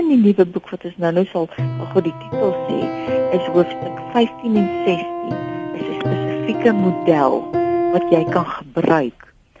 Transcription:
0, 0, Header, 1, 2, 480
1, 0, Start_track
1, 0, Tempo, 743494
1, 1019, Time_signature, 4, 2, 24, 8
1, 5463, End_track
2, 0, Start_track
2, 0, Title_t, "Steel-string acoustic guitar"
2, 0, Program_c, 0, 25
2, 1021, Note_on_c, 0, 48, 60
2, 1023, Note_on_c, 0, 64, 54
2, 1467, Note_off_c, 0, 48, 0
2, 1497, Note_on_c, 0, 52, 54
2, 1505, Note_on_c, 0, 60, 51
2, 1808, Note_off_c, 0, 64, 0
2, 1816, Note_on_c, 0, 64, 53
2, 1945, Note_off_c, 0, 52, 0
2, 1981, Note_on_c, 0, 43, 59
2, 1984, Note_off_c, 0, 60, 0
2, 1987, Note_on_c, 0, 60, 60
2, 2282, Note_off_c, 0, 64, 0
2, 2290, Note_on_c, 0, 64, 46
2, 2427, Note_off_c, 0, 43, 0
2, 2464, Note_on_c, 0, 52, 52
2, 2909, Note_off_c, 0, 52, 0
2, 2939, Note_off_c, 0, 64, 0
2, 2939, Note_on_c, 0, 41, 58
2, 2942, Note_on_c, 0, 65, 61
2, 3386, Note_off_c, 0, 41, 0
2, 3423, Note_off_c, 0, 60, 0
2, 3425, Note_on_c, 0, 53, 53
2, 3425, Note_on_c, 0, 63, 54
2, 3742, Note_off_c, 0, 65, 0
2, 3745, Note_on_c, 0, 67, 51
2, 3869, Note_off_c, 0, 53, 0
2, 3901, Note_on_c, 0, 48, 58
2, 3905, Note_off_c, 0, 63, 0
2, 3907, Note_on_c, 0, 63, 58
2, 4218, Note_off_c, 0, 67, 0
2, 4221, Note_on_c, 0, 65, 50
2, 4347, Note_off_c, 0, 48, 0
2, 4383, Note_on_c, 0, 53, 55
2, 4827, Note_off_c, 0, 53, 0
2, 4843, Note_off_c, 0, 63, 0
2, 4862, Note_on_c, 0, 41, 61
2, 4863, Note_off_c, 0, 65, 0
2, 4866, Note_on_c, 0, 65, 59
2, 5306, Note_off_c, 0, 41, 0
2, 5339, Note_on_c, 0, 53, 54
2, 5350, Note_on_c, 0, 63, 53
2, 5463, Note_off_c, 0, 53, 0
2, 5463, Note_off_c, 0, 63, 0
2, 5463, Note_off_c, 0, 65, 0
2, 5463, End_track
0, 0, End_of_file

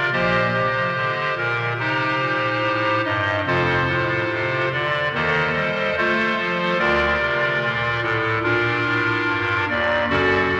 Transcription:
0, 0, Header, 1, 2, 480
1, 0, Start_track
1, 0, Key_signature, -2, "major"
1, 0, Tempo, 836820
1, 65, Time_signature, 4, 2, 24, 8
1, 3425, Tempo, 827586
1, 6106, End_track
2, 0, Start_track
2, 0, Title_t, "Pipe organ"
2, 0, Program_c, 0, 19
2, 72, Note_on_c, 0, 46, 76
2, 72, Note_on_c, 0, 75, 124
2, 74, Note_on_c, 0, 67, 90
2, 75, Note_on_c, 0, 34, 69
2, 75, Note_on_c, 0, 72, 84
2, 274, Note_off_c, 0, 46, 0
2, 276, Note_off_c, 0, 34, 0
2, 316, Note_on_c, 0, 48, 58
2, 516, Note_off_c, 0, 48, 0
2, 552, Note_on_c, 0, 50, 62
2, 754, Note_off_c, 0, 50, 0
2, 769, Note_off_c, 0, 75, 0
2, 770, Note_off_c, 0, 67, 0
2, 770, Note_off_c, 0, 72, 0
2, 789, Note_on_c, 0, 46, 65
2, 789, Note_on_c, 0, 70, 93
2, 994, Note_off_c, 0, 46, 0
2, 994, Note_off_c, 0, 70, 0
2, 1028, Note_on_c, 0, 48, 75
2, 1031, Note_on_c, 0, 67, 69
2, 1032, Note_on_c, 0, 63, 66
2, 1032, Note_on_c, 0, 72, 92
2, 1233, Note_off_c, 0, 48, 0
2, 1275, Note_on_c, 0, 46, 67
2, 1476, Note_off_c, 0, 46, 0
2, 1510, Note_on_c, 0, 45, 75
2, 1713, Note_off_c, 0, 45, 0
2, 1728, Note_off_c, 0, 63, 0
2, 1728, Note_off_c, 0, 67, 0
2, 1728, Note_off_c, 0, 72, 0
2, 1750, Note_on_c, 0, 75, 109
2, 1752, Note_on_c, 0, 43, 71
2, 1953, Note_off_c, 0, 75, 0
2, 1954, Note_off_c, 0, 43, 0
2, 1990, Note_on_c, 0, 41, 82
2, 1991, Note_on_c, 0, 29, 83
2, 1991, Note_on_c, 0, 69, 93
2, 1992, Note_on_c, 0, 72, 117
2, 1993, Note_on_c, 0, 65, 89
2, 2194, Note_off_c, 0, 29, 0
2, 2194, Note_off_c, 0, 41, 0
2, 2225, Note_on_c, 0, 45, 68
2, 2430, Note_off_c, 0, 45, 0
2, 2463, Note_on_c, 0, 48, 68
2, 2670, Note_off_c, 0, 48, 0
2, 2689, Note_off_c, 0, 69, 0
2, 2689, Note_off_c, 0, 72, 0
2, 2690, Note_off_c, 0, 65, 0
2, 2709, Note_on_c, 0, 74, 104
2, 2715, Note_on_c, 0, 50, 69
2, 2913, Note_off_c, 0, 74, 0
2, 2916, Note_off_c, 0, 50, 0
2, 2948, Note_on_c, 0, 39, 74
2, 2950, Note_on_c, 0, 51, 74
2, 2951, Note_on_c, 0, 69, 96
2, 2952, Note_on_c, 0, 75, 113
2, 2953, Note_on_c, 0, 72, 88
2, 3152, Note_off_c, 0, 39, 0
2, 3153, Note_off_c, 0, 51, 0
2, 3189, Note_on_c, 0, 55, 74
2, 3391, Note_off_c, 0, 55, 0
2, 3413, Note_off_c, 0, 69, 0
2, 3414, Note_off_c, 0, 72, 0
2, 3414, Note_off_c, 0, 75, 0
2, 3428, Note_on_c, 0, 72, 123
2, 3429, Note_on_c, 0, 57, 73
2, 3430, Note_on_c, 0, 65, 81
2, 3431, Note_on_c, 0, 69, 85
2, 3631, Note_off_c, 0, 57, 0
2, 3663, Note_on_c, 0, 53, 74
2, 3868, Note_off_c, 0, 53, 0
2, 3889, Note_off_c, 0, 65, 0
2, 3892, Note_off_c, 0, 72, 0
2, 3893, Note_off_c, 0, 69, 0
2, 3898, Note_on_c, 0, 50, 86
2, 3900, Note_on_c, 0, 74, 124
2, 3901, Note_on_c, 0, 38, 93
2, 3901, Note_on_c, 0, 65, 101
2, 3901, Note_on_c, 0, 70, 109
2, 4107, Note_off_c, 0, 50, 0
2, 4108, Note_off_c, 0, 38, 0
2, 4140, Note_on_c, 0, 48, 72
2, 4348, Note_off_c, 0, 48, 0
2, 4379, Note_on_c, 0, 46, 77
2, 4585, Note_off_c, 0, 46, 0
2, 4602, Note_off_c, 0, 74, 0
2, 4603, Note_off_c, 0, 65, 0
2, 4603, Note_off_c, 0, 70, 0
2, 4620, Note_on_c, 0, 45, 73
2, 4620, Note_on_c, 0, 69, 112
2, 4824, Note_off_c, 0, 45, 0
2, 4824, Note_off_c, 0, 69, 0
2, 4856, Note_on_c, 0, 65, 81
2, 4857, Note_on_c, 0, 46, 80
2, 4857, Note_on_c, 0, 62, 88
2, 4857, Note_on_c, 0, 70, 94
2, 5063, Note_off_c, 0, 46, 0
2, 5098, Note_on_c, 0, 45, 91
2, 5305, Note_off_c, 0, 45, 0
2, 5341, Note_on_c, 0, 43, 79
2, 5548, Note_off_c, 0, 43, 0
2, 5560, Note_off_c, 0, 62, 0
2, 5560, Note_off_c, 0, 65, 0
2, 5560, Note_off_c, 0, 70, 0
2, 5587, Note_on_c, 0, 39, 82
2, 5588, Note_on_c, 0, 74, 125
2, 5791, Note_off_c, 0, 39, 0
2, 5791, Note_off_c, 0, 74, 0
2, 5817, Note_on_c, 0, 42, 95
2, 5820, Note_on_c, 0, 66, 119
2, 5820, Note_on_c, 0, 74, 127
2, 5821, Note_on_c, 0, 69, 107
2, 5822, Note_on_c, 0, 30, 93
2, 6025, Note_off_c, 0, 42, 0
2, 6029, Note_off_c, 0, 30, 0
2, 6065, Note_on_c, 0, 46, 72
2, 6106, Note_off_c, 0, 46, 0
2, 6106, Note_off_c, 0, 66, 0
2, 6106, Note_off_c, 0, 69, 0
2, 6106, Note_off_c, 0, 74, 0
2, 6106, End_track
0, 0, End_of_file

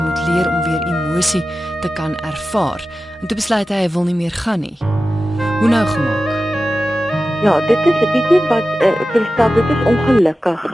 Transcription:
0, 0, Header, 1, 3, 480
1, 0, Start_track
1, 0, Key_signature, -4, "major"
1, 0, Tempo, 1327434
1, 1284, Tempo, 1263158
1, 1763, Time_signature, 4, 2, 24, 8
1, 1764, Tempo, 1140684
1, 3204, Tempo, 1113173
1, 4045, End_track
2, 0, Start_track
2, 0, Title_t, "Oboe"
2, 0, Program_c, 0, 68
2, 0, Note_on_c, 0, 77, 100
2, 333, Note_on_c, 0, 75, 71
2, 338, Note_off_c, 0, 77, 0
2, 1283, Note_off_c, 0, 75, 0
2, 2007, Note_on_c, 0, 72, 94
2, 2129, Note_on_c, 0, 75, 93
2, 2135, Note_off_c, 0, 72, 0
2, 2242, Note_on_c, 0, 73, 92
2, 2249, Note_off_c, 0, 75, 0
2, 2375, Note_on_c, 0, 75, 102
2, 2382, Note_off_c, 0, 73, 0
2, 2490, Note_on_c, 0, 73, 99
2, 2496, Note_off_c, 0, 75, 0
2, 2725, Note_on_c, 0, 75, 114
2, 2731, Note_off_c, 0, 73, 0
2, 3451, Note_on_c, 0, 72, 90
2, 3457, Note_off_c, 0, 75, 0
2, 3575, Note_on_c, 0, 70, 86
2, 3581, Note_off_c, 0, 72, 0
2, 3695, Note_on_c, 0, 68, 100
2, 3702, Note_off_c, 0, 70, 0
2, 4045, Note_off_c, 0, 68, 0
2, 4045, End_track
3, 0, Start_track
3, 0, Title_t, "Harp"
3, 0, Program_c, 1, 46
3, 0, Note_on_c, 1, 39, 61
3, 0, Note_on_c, 1, 58, 44
3, 0, Note_on_c, 1, 67, 44
3, 0, Note_on_c, 1, 70, 44
3, 1230, Note_off_c, 1, 39, 0
3, 1235, Note_off_c, 1, 58, 0
3, 1238, Note_off_c, 1, 67, 0
3, 1243, Note_off_c, 1, 70, 0
3, 1761, Note_on_c, 1, 32, 74
3, 1764, Note_on_c, 1, 44, 76
3, 2016, Note_on_c, 1, 56, 62
3, 2250, Note_on_c, 1, 72, 65
3, 2486, Note_off_c, 1, 56, 0
3, 2491, Note_on_c, 1, 56, 54
3, 2733, Note_on_c, 1, 51, 62
3, 2965, Note_off_c, 1, 56, 0
3, 2970, Note_on_c, 1, 56, 61
3, 3201, Note_off_c, 1, 72, 0
3, 3206, Note_on_c, 1, 72, 57
3, 3407, Note_off_c, 1, 32, 0
3, 3410, Note_off_c, 1, 44, 0
3, 3448, Note_off_c, 1, 56, 0
3, 3453, Note_on_c, 1, 56, 57
3, 3694, Note_on_c, 1, 28, 68
3, 3697, Note_on_c, 1, 40, 72
3, 3709, Note_off_c, 1, 72, 0
3, 3711, Note_off_c, 1, 51, 0
3, 3925, Note_off_c, 1, 56, 0
3, 3930, Note_on_c, 1, 56, 59
3, 4045, Note_off_c, 1, 28, 0
3, 4045, Note_off_c, 1, 40, 0
3, 4045, Note_off_c, 1, 56, 0
3, 4045, End_track
0, 0, End_of_file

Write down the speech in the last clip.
moet leer om weer emosie te kan ervaar. En toe besluit hy hy wil nie meer gaan nie. Hoe nou gemaak? Ja, dit is weet jy wat uh, Christel, dit is ongelukkig